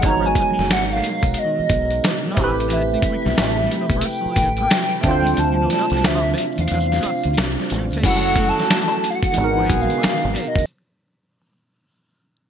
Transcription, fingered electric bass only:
X:1
M:4/4
L:1/16
Q:"Swing 16ths" 1/4=90
K:G#phr
V:1 name="Fingered electric bass" clef=bass
G,,,2 z F,,, G,,,2 z B,,, z2 B,,,2 z2 A,,,2- | A,,,2 z B,,, A,,,2 z B,,, z2 A,,,2 z2 =D,,2 | =D,,2 z =C,, D,,2 z E,, E,,2 z D,, C,, z A,,, D,, | F,,,3 z4 z G,,,2 ^A,,, z2 G,,, z E,,, |]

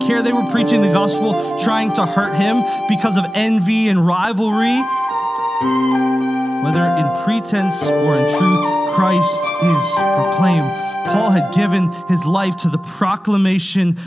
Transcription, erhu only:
X:1
M:4/4
L:1/16
Q:1/4=109
K:none
V:1 name="Erhu"
z16 | z16 | g4 _b2 b2 c'2 g2 g2 g2 | f3 f z2 g2 d4 d'2 _b2 |
c'4 d' d' c'2 g3/2 _b/2 g3/2 b/2 g4 | f/2 d/2 f3 z12 |]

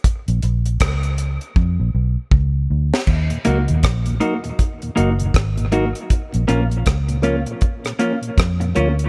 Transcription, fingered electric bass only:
X:1
M:4/4
L:1/16
Q:"Swing 16ths" 1/4=79
K:Ebm
V:1 name="Fingered electric bass" clef=bass
z B,,, B,,,2 D,,3 z F,, B,,, C,, z D,,2 =D,, z | E,, z D,, E,, B,,,2 z4 G,,,2 A,,,3 z | z B,,, B,,,2 D,,3 z4 z F,,2 =D,,2 |]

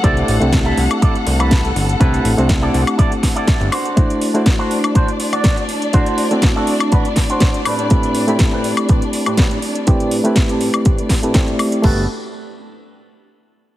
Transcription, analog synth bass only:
X:1
M:4/4
L:1/16
Q:"Swing 16ths" 1/4=122
K:G
V:1 name="Analog synth bass" clef=bass
C,,2 A,,, C,,3 C,, z3 C,,4 G,,,2 | C,,2 A,,, C,,3 C,, z6 G,,, z2 | z16 | z16 |
z16 | z16 | G,,,2 z12 z2 |]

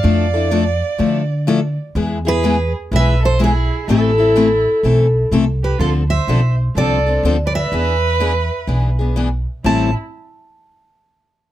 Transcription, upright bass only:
X:1
M:4/4
L:1/8
Q:"Swing" 1/4=125
K:Am
V:1 name="Upright bass" clef=bass
F,,4 D,4 | E,,4 B,,,4 | A,,,4 B,,,2 C,,2 | D,,2 B,,,2 C,,2 D,,2 |
E,,4 B,,,4 | A,,, z6 z |]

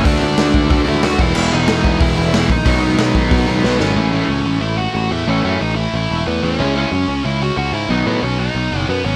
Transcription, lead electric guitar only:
X:1
M:4/4
L:1/8
Q:1/4=183
K:Alyd
V:1 name="Lead electric guitar"
[=D=d] [Dd]4 [Ee] [Ff] [Ee]- | [Ee] [Dd]3 [Ee]3 [Dd]- | [Dd]6 [B,B] [Cc]- | [Cc]4 [Ee] [Ff] [Ff] [Ee] |
[Cc] [Cc] [Dd] [Ee]3 [B,B] [Cc]- | [Cc]4 [Ee] [Ff] [Ff] [Ee] | [Dd] [B,B] [Cc] [Dd]3 [B,B] [Cc] |]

